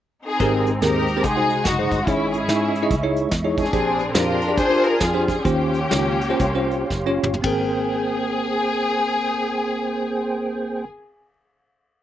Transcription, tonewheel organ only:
0.41 3.70 G#3 medium
0.41 1.23 C5 medium
0.41 1.23 G5 medium
0.41 1.23 A#5 medium
1.24 3.71 D#5 medium
1.24 2.06 F#5 medium
1.24 2.06 C6 medium
2.07 3.72 E5 medium
2.07 3.72 C#6 medium
3.73 5.44 G#4 medium
3.73 5.43 D5 medium
3.73 5.44 G5 medium
3.73 7.40 C6 medium
5.46 7.43 G4 medium
5.46 7.42 C#5 medium
5.46 7.42 F5 medium
7.45 10.85 A#3 medium
7.45 10.85 G#4 medium
7.45 10.85 C5 medium
7.45 10.85 G5 medium

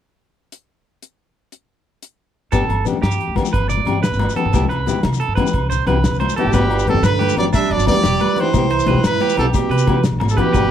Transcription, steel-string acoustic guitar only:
2.52 2.63 B3 medium
2.52 2.63 D4 medium
2.52 2.63 G4 medium
2.85 2.96 B3 medium
2.85 2.96 D4 medium
2.85 2.97 G4 medium
3.36 3.46 B3 soft
3.36 3.47 D4 medium
3.36 3.47 G4 medium
3.85 3.97 D4 medium
3.85 3.97 G4 medium
3.85 muted steel-string acoustic guitar stroke medium
4.35 4.46 B3 medium
4.35 4.47 G4 medium
4.35 muted steel-string acoustic guitar stroke medium
4.53 4.63 B3 medium
4.53 4.64 E4 medium
4.53 4.64 G4 medium
4.86 4.97 B3 medium
4.86 4.97 E4 medium
4.86 4.98 G4 medium
5.37 5.47 B3 soft
5.37 5.48 E4 medium
5.37 5.48 G4 medium
5.87 5.97 B3 medium
5.87 5.97 E4 medium
5.87 5.98 G4 medium
6.38 6.48 B3 medium
6.38 6.49 E4 medium
6.38 6.49 G4 medium
6.53 6.64 B3 medium
6.53 6.64 D4 medium
6.53 muted steel-string acoustic guitar stroke medium
6.87 6.97 B3 soft
6.87 6.98 D4 medium
6.87 6.98 G4 medium
7.37 7.47 B3 soft
7.37 7.48 D4 medium
7.37 7.48 G4 medium
7.88 7.98 B3 medium
7.88 7.98 D4 medium
7.88 7.99 G4 medium
8.38 8.48 B3 medium
8.38 8.48 D4 medium
8.38 8.49 G4 medium
8.55 8.64 E3 medium
8.55 8.65 B3 medium
8.55 8.65 E4 medium
8.55 8.65 G4 medium
8.88 8.98 E3 medium
8.88 8.98 B3 medium
8.88 8.99 G4 medium
8.88 muted steel-string acoustic guitar stroke medium
9.38 9.47 E3 medium
9.38 9.48 B3 medium
9.38 9.48 E4 medium
9.38 9.48 G4 medium
9.87 9.97 E3 medium
9.87 9.98 B3 medium
9.87 9.98 E4 medium
9.87 9.98 G4 medium
10.37 10.47 E3 medium
10.37 10.47 B3 medium
10.37 10.48 E4 medium
10.37 10.48 G4 medium
10.54 10.64 B3 medium
10.54 10.65 D4 medium
10.54 10.65 G4 medium

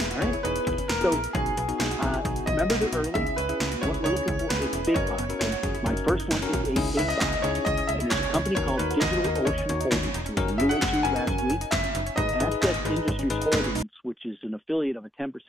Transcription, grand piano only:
0.00 0.23 B4 loud
0.21 0.45 C#5 medium
0.43 0.90 B4 medium
0.88 1.35 A#4 medium
1.33 1.77 G#4 medium
1.78 2.43 G#4 medium
2.46 2.89 D#5 medium
3.14 3.38 E5 loud
3.36 3.84 B4 medium
3.81 3.87 C#5 medium
4.04 4.47 C#5 loud
4.49 4.89 B4 medium
4.87 4.95 D#5 medium
4.94 5.37 C#5 medium
5.39 6.04 C#5 medium
6.97 7.10 E5 loud
7.08 7.44 D#5 loud
7.42 7.66 C#5 loud
7.65 7.89 D#5 loud
7.87 7.93 E5 loud
8.10 8.54 C#5 loud
8.55 8.77 C#5 loud
8.78 8.99 B4 medium
9.00 9.43 D#5 loud
9.45 9.88 C#5 medium
10.58 10.63 E5 medium
10.69 11.02 F#5 loud
11.03 11.68 G#5 loud
11.71 12.18 E5 medium
12.16 12.59 D#5 medium
12.61 13.04 D#5 medium

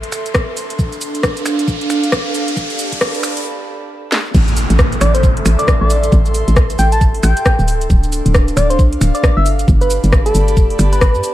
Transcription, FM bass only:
4.35 4.66 A1 loud
4.70 4.99 A1 medium
5.01 5.25 A1 medium
5.23 5.43 G1 medium
5.46 5.57 A1 medium
5.81 6.10 A1 medium
6.12 6.44 A1 loud
6.48 6.76 A1 medium
6.79 7.03 A1 medium
7.01 7.20 G1 medium
7.23 7.34 A1 medium
7.59 7.88 D1 medium
7.90 8.22 D1 loud
8.26 8.54 D1 medium
8.57 8.81 D1 medium
8.79 8.98 C2 medium
9.01 9.12 D1 medium
9.37 9.65 G1 medium
9.68 10.00 G1 loud
10.04 10.32 G1 medium
10.35 10.58 G1 medium
10.57 10.76 F1 medium
10.79 11.16 G1 loud
11.15 11.22 G2 loud

